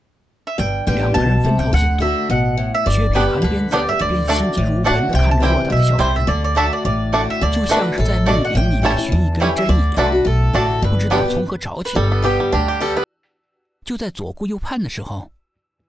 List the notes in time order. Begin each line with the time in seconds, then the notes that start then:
0.47 E5
0.58 G1 G2 G5
0.87 A1 D3 G3 B3 G4 G5
1.14 B1 B2 A5
1.44 C2 C3
1.59 G5
1.73 D2 D3 F#5
2.00 D3 A3 D4 F#4 E5
2.29 A1 B2 F#5
2.57 A2
2.75 E5
2.86 G1 G2 D5
3.13 D3 G3 B3 D4 G4 B4 D5 G5
3.42 D2 D3 B4
3.71 D3 G3 B3 D4 G4 D5 G5
3.89 E5
3.99 D2 D3 D5
4.28 D3 A3 D4 F#4 D5 A5
4.57 A1 A2
4.84 D3 A3 D4 F#4 D5 F#5 A5
5.13 C2 C3 G5
5.31 A5
5.40 E3 G3 C4 E4 C5 G5
5.45 G5
5.70 B1 B2 E5
5.98 C2 C3 G3 C4 E4 C5 G5
6.16 E5
6.27 D2 D3 D5
6.44 D5
6.55 D3 A3 D4 F#4 D5 E5 A5
6.73 D5
6.85 A1 A2 D5
7.12 D3 A3 D4 F#4 D5 A5
7.30 E5
7.41 D2 D3 D5
7.69 D3 A3 D4 F#4 B4 D5 A5
7.98 A1 F#2 A4
8.26 B2 A3 D4 F#4 D5 A5
8.45 F#5
8.55 A1 A2 G5
8.82 E3 G3 A3 C#4 E4 C#5 G5 A5
8.98 C#4 E4
9.12 E2
9.40 E3 G3 A3 C#4 E4 C#5 G5
9.58 E5
9.69 D2 D3 D5
9.97 C2 D3 A3 D4 F#4 B4 D5 A5
10.12 D4 F#4
10.25 B1 A2 A4
10.53 A1 D3 A3 D4 F#4 A4 D5 A5
10.82 G1 G2 B4
11.10 D3 G3 B3 D4 G4 D5 G5
11.25 B3 G4
11.85 B4
11.95 G1 G2 G3 A4
12.12 B3
12.23 D3 G3 B3 G4
12.40 G3
12.52 D2 D3 D4 G4
12.68 G4
12.81 D3 G3 B3 G4 A4
12.96 B3 B4